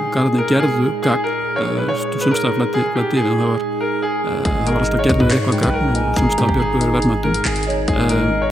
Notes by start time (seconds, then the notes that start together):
Already playing: A#2 G#3 D#4 G#4
0.38 A#4
0.59 G#4
1.02 G#4
1.24 A#4
1.56 C#5
1.78 B4
1.88 C#5
2.21 B4
2.31 A#4
2.74 G#4
2.95 G4
3.16 G#4
3.81 A#4
4.02 G#4
4.45 G#1 G#2 G#4 D#5, kick, closed hi-hat
4.66 G#2 A#4, closed hi-hat
4.99 C#5
5.09 G#1 D#4, kick, closed hi-hat
5.20 G#2 B4, kick
5.31 C#5, clap
5.52 G#2 G5, closed hi-hat
5.63 B1 B4, kick, closed hi-hat
5.74 A#4
5.95 D#4 G#5, closed hi-hat
6.16 G#1 G#2 G#4 A#5, kick, closed hi-hat
6.38 G#2 G4, closed hi-hat
6.49 G#1, kick
6.59 G#4
6.81 D#4, closed hi-hat
7.02 closed hi-hat
7.24 G#2 A#4
7.34 closed hi-hat
7.45 G#1 G#4, clap
7.56 closed hi-hat
7.63 D#4, closed hi-hat
7.67 C#5, closed hi-hat
7.88 G#1 G#2 A#2 G#3 D#4 G#4 D#5, kick, closed hi-hat
8.09 G#2 A#4, closed hi-hat
8.42 C#5